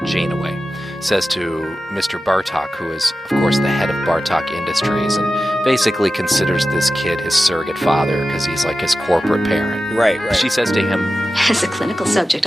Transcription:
0.00 3.26 C#2 soft
0.00 3.26 F3 soft
0.00 3.26 C#4 soft
0.00 3.26 F4 soft
0.00 1.07 C#5 medium
1.08 1.65 C5 medium
1.63 2.49 A#4 medium
2.48 2.77 C#5 medium
2.75 3.05 C5 medium
3.03 3.29 A#4 medium
3.30 4.76 C#2 medium
3.30 4.76 G#3 soft
3.30 4.76 C#4 soft
3.30 4.76 F4 soft
3.30 3.81 G#4 medium
3.79 4.05 A#4 medium
4.04 4.32 C5 medium
4.30 4.83 C#5 medium
4.81 6.28 C2 soft
4.81 6.28 G#3 soft
4.81 6.27 D#4 soft
4.81 6.28 G#4 soft
4.81 5.83 D#5 medium
5.81 7.34 C5 medium
6.31 7.76 C#2 medium
6.31 7.77 G#3 soft
6.31 7.77 C#4 soft
6.31 7.77 G#4 soft
7.33 7.83 F#4 medium
7.81 9.20 C#2 soft
7.81 9.20 G#3 soft
7.81 9.20 C#4 soft
7.81 9.02 F4 medium
7.81 9.20 G#4 soft
9.00 9.23 C#4 medium
9.23 10.61 G#2 soft
9.23 10.61 C4 soft
9.23 10.21 D#4 medium
9.23 10.61 D#4 soft
9.23 10.61 G#4 soft
10.19 10.43 G#4 medium
10.41 10.66 C5 medium
10.64 12.03 G2 soft
10.64 12.03 A#3 soft
10.64 12.03 D#4 soft
10.64 11.61 A#4 medium
10.64 12.03 A#4 soft
11.59 12.20 F#4 medium
12.05 12.20 G#2 soft
12.05 12.20 C4 soft
12.05 12.20 D#4 soft
12.05 12.20 G#4 soft

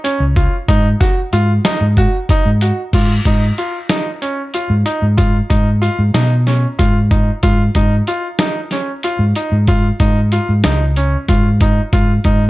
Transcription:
0.04 0.22 C#4 medium
0.04 closed hi-hat medium
0.20 0.45 C#2 medium
0.36 0.54 F4 medium
0.36 kick medium
0.36 closed hi-hat medium
0.68 0.94 G#2 medium
0.68 0.86 D#4 medium
0.68 kick medium
0.68 closed hi-hat medium
1.00 1.18 F#4 medium
1.00 kick medium
1.00 snare soft
1.00 closed hi-hat medium
1.33 1.58 G#2 medium
1.33 1.51 F4 medium
1.33 closed hi-hat soft
1.65 1.83 D#4 medium
1.65 snare loud
1.65 closed hi-hat medium
1.81 2.06 G#2 medium
1.97 2.15 F#4 medium
1.97 kick medium
1.97 closed hi-hat medium
2.29 2.48 D#4 medium
2.29 kick medium
2.29 closed hi-hat medium
2.45 2.70 G#2 medium
2.61 2.80 F#4 medium
2.61 closed hi-hat medium
2.93 3.18 G#2 medium
2.93 3.12 F4 medium
2.93 kick medium
2.93 closed hi-hat medium
2.93 crash medium
3.25 3.51 G#2 medium
3.25 3.44 D#4 medium
3.25 kick medium
3.25 closed hi-hat medium
3.58 3.76 F4 medium
3.58 closed hi-hat soft
3.90 4.08 D#4 medium
3.90 snare medium
3.90 closed hi-hat medium
4.22 4.40 C#4 medium
4.22 closed hi-hat soft
4.54 4.72 F4 medium
4.54 closed hi-hat medium
4.70 4.82 G#2 medium
4.86 5.04 D#4 medium
4.86 closed hi-hat medium
5.02 5.40 G#2 medium
5.18 5.36 F4 medium
5.18 kick medium
5.18 closed hi-hat medium
5.50 5.88 G#2 medium
5.50 5.68 D#4 medium
5.50 kick medium
5.50 closed hi-hat medium
5.82 6.00 F4 medium
5.82 closed hi-hat soft
5.99 6.11 G#2 medium
6.14 6.65 B2 medium
6.14 6.32 D#4 medium
6.14 snare medium
6.14 closed hi-hat medium
6.47 6.65 C#4 medium
6.47 snare soft
6.47 closed hi-hat soft
6.79 7.29 G#2 medium
6.79 6.97 F4 medium
6.79 kick medium
6.79 closed hi-hat medium
7.11 7.29 D#4 medium
7.11 kick medium
7.11 closed hi-hat medium
7.43 7.68 G#2 medium
7.43 7.61 F4 medium
7.43 kick medium
7.43 closed hi-hat medium
7.75 8.00 G#2 medium
7.75 7.93 D#4 medium
7.75 kick medium
7.75 closed hi-hat medium
8.07 8.25 F4 medium
8.07 closed hi-hat medium
8.39 8.58 D#4 medium
8.39 snare medium
8.39 closed hi-hat medium
8.71 8.90 C#4 medium
8.71 snare soft
8.71 closed hi-hat soft
9.03 9.22 F4 medium
9.03 closed hi-hat medium
9.19 9.32 G#2 medium
9.35 9.54 D#4 medium
9.35 closed hi-hat medium
9.52 9.90 G#2 medium
9.67 9.86 F4 medium
9.67 kick medium
9.67 closed hi-hat medium
10.00 10.38 G#2 medium
10.00 10.18 D#4 medium
10.00 kick medium
10.00 closed hi-hat medium
10.32 10.50 F4 medium
10.32 closed hi-hat soft
10.49 10.61 G#2 medium
10.64 11.15 C#2 loud
10.64 10.83 D#4 medium
10.64 snare loud
10.64 closed hi-hat medium
10.96 11.15 C#4 medium
10.96 closed hi-hat soft
11.28 11.79 G#2 medium
11.28 11.47 F4 medium
11.28 kick medium
11.28 closed hi-hat medium
11.60 11.79 D#4 medium
11.60 kick medium
11.60 closed hi-hat medium
11.93 12.18 G#2 medium
11.93 12.11 F4 medium
11.93 kick loud
11.93 closed hi-hat medium
12.24 12.49 G#2 medium
12.24 12.43 D#4 medium
12.24 kick medium
12.24 closed hi-hat medium

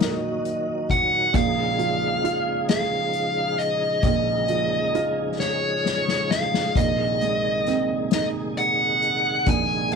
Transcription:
0.00 1.31 A#1 medium
0.00 1.30 A#2 medium
0.00 1.31 A#2 medium
0.00 1.30 D#3 soft
0.00 0.85 F#3 soft
0.00 1.30 F#3 medium
0.00 9.96 D#4 medium
0.00 1.31 F#4 medium
0.00 1.32 F#4 medium
0.00 1.30 A#4 medium
0.00 0.98 D#5 medium
0.00 snare loud
0.00 closed hi-hat medium
0.45 closed hi-hat medium
0.90 1.35 F#5 medium
0.90 kick medium
0.90 closed hi-hat soft
1.33 3.99 A#1 medium
1.33 4.00 A#2 medium
1.33 6.72 C#3 medium
1.33 6.72 F3 medium
1.33 9.96 G#3 medium
1.33 9.96 G#4 medium
1.33 2.68 F5 medium
1.33 kick loud
1.33 closed hi-hat medium
1.79 3.55 F3 medium
1.79 closed hi-hat soft
2.24 4.00 F4 medium
2.24 closed hi-hat medium
2.69 4.45 G#4 medium
2.69 3.62 F5 loud
2.69 snare loud
2.69 closed hi-hat medium
3.13 closed hi-hat medium
3.58 4.03 D#5 medium
3.58 closed hi-hat soft
4.03 6.72 A#1 medium
4.03 6.72 A#2 medium
4.03 5.40 D#5 medium
4.03 kick loud
4.03 closed hi-hat medium
4.48 6.26 F3 medium
4.48 closed hi-hat medium
4.95 6.72 F4 medium
4.95 closed hi-hat medium
5.39 6.71 G#4 medium
5.39 6.33 C#5 medium
5.39 snare medium
5.86 snare medium
6.08 snare medium
6.31 6.77 F5 medium
6.31 snare medium
6.54 snare medium
6.76 9.43 A#1 medium
6.76 9.43 A#2 medium
6.76 9.96 C3 medium
6.76 9.96 D#3 medium
6.76 8.13 D#5 medium
6.76 kick loud
6.76 closed hi-hat medium
7.21 8.99 G#3 soft
7.21 closed hi-hat soft
7.66 9.44 C4 medium
7.66 snare soft
7.66 closed hi-hat soft
8.11 9.89 D#4 medium
8.11 8.26 D#5 medium
8.11 snare loud
8.11 closed hi-hat medium
8.57 9.49 F#5 loud
8.57 closed hi-hat medium
9.02 closed hi-hat soft
9.46 9.96 A#1 medium
9.46 9.96 A#2 medium
9.46 9.93 G#5 medium
9.46 kick loud
9.46 closed hi-hat medium
9.91 closed hi-hat medium

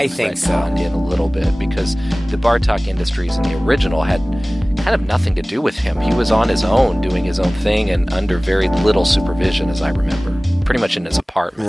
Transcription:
0.00 0.40 F3 medium
0.00 0.41 G#3 medium
0.00 0.41 C4 medium
0.00 0.42 D4 medium
0.11 open hi-hat medium
0.43 1.08 A1 medium
0.43 1.40 F3 medium
0.43 1.40 G#3 medium
0.43 1.41 C4 medium
0.43 1.42 D4 medium
0.43 snare loud
0.43 open hi-hat medium
0.78 open hi-hat medium
1.11 1.41 B1 medium
1.11 snare soft
1.11 open hi-hat medium
1.42 3.75 A1 medium
1.42 3.23 E3 medium
1.42 3.24 A3 medium
1.42 3.25 C4 medium
1.42 kick loud
1.42 open hi-hat medium
1.46 3.26 E4 medium
1.77 snare soft
1.77 open hi-hat medium
2.11 snare loud
2.11 open hi-hat medium
2.29 closed hi-hat soft
2.44 open hi-hat medium
2.62 kick loud
2.78 open hi-hat medium
2.97 snare soft
3.11 open hi-hat medium
3.28 3.40 E3 medium
3.28 3.40 A3 medium
3.28 3.41 C4 medium
3.28 3.41 E4 loud
3.28 closed hi-hat soft
3.44 snare loud
3.44 open hi-hat medium
3.77 5.08 A1 medium
3.77 kick medium
3.77 open hi-hat medium
4.09 5.90 F3 medium
4.09 5.91 A3 medium
4.09 5.92 B3 medium
4.09 kick loud
4.09 open hi-hat medium
4.13 5.92 D4 medium
4.44 open hi-hat medium
4.62 kick medium
4.77 snare loud
4.77 open hi-hat medium
5.11 5.27 F2 medium
5.11 open hi-hat medium
5.29 kick loud
5.44 open hi-hat medium
5.77 5.93 B1 medium
5.77 open hi-hat medium
5.95 6.75 A1 medium
5.95 6.07 F3 loud
5.95 6.08 A3 medium
5.95 6.08 B3 medium
5.95 6.08 D4 loud
6.11 snare medium
6.11 open hi-hat medium
6.29 snare loud
6.29 open hi-hat medium
6.44 snare loud
6.44 open hi-hat medium
6.61 snare loud
6.61 open hi-hat medium
6.76 9.08 A1 medium
6.76 8.57 F3 medium
6.76 8.58 A3 medium
6.76 8.58 C4 medium
6.76 kick loud
6.76 open hi-hat medium
6.80 8.59 D4 medium
7.10 snare soft
7.10 open hi-hat medium
7.43 snare loud
7.43 open hi-hat medium
7.61 closed hi-hat soft
7.77 open hi-hat medium
7.95 kick medium
8.10 open hi-hat medium
8.30 snare soft
8.43 open hi-hat medium
8.61 8.74 F3 medium
8.61 8.74 A3 medium
8.61 8.74 C4 medium
8.61 8.74 D4 loud
8.61 closed hi-hat soft
8.77 snare loud
8.77 open hi-hat medium
9.10 10.41 A1 medium
9.10 kick medium
9.10 open hi-hat medium
9.43 11.07 F3 medium
9.43 11.08 G#3 medium
9.43 11.08 C4 medium
9.43 11.09 D4 medium
9.43 kick medium
9.43 open hi-hat medium
9.77 open hi-hat medium
9.95 kick medium
10.10 snare loud
10.10 open hi-hat medium
10.44 10.60 F2 medium
10.44 open hi-hat medium
10.62 kick loud
10.77 open hi-hat medium
11.10 11.20 B1 medium
11.10 11.20 F3 medium
11.10 11.20 G#3 medium
11.10 11.20 C4 medium
11.10 open hi-hat medium
11.14 11.20 D4 medium

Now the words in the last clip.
I think so. in a little bit because the Bartok Industries in the original had kind of nothing to do with him. He was on his own, doing his own thing, and under very little supervision, as I remember. Pretty much in his apartment.